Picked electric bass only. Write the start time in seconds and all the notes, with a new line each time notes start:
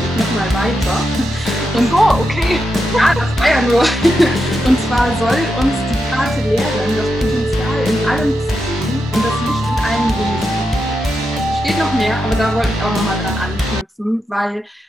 Already playing: F1
0.18 A1
0.51 C2
0.82 D2
1.14 D1
1.46 G1
2.10 D1
2.42 A1
3.06 D1
3.38 C2
4.02 F1
4.66 D1
4.98 F1
5.30 A1
5.61 C2
5.94 D2
6.25 D1
6.56 G1
7.21 D1
7.53 A1
8.18 D1
8.49 G1
8.81 D1
9.13 D1
9.45 D1
9.78 D1
10.09 F1
10.41 A1
10.73 C2
11.05 D2
11.37 D1
11.68 G1
12.32 D1
12.64 A1
13.27 D1
13.59 C2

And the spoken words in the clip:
Ich mache mal weiter. Und, so, okay. Ja, das war ja nur. Und zwar soll uns die Karte lehren, das Potenzial in allem zu sehen und das Licht in allen Wesen. Steht noch mehr, aber da wollte ich auch noch mal dran anknüpfen, weil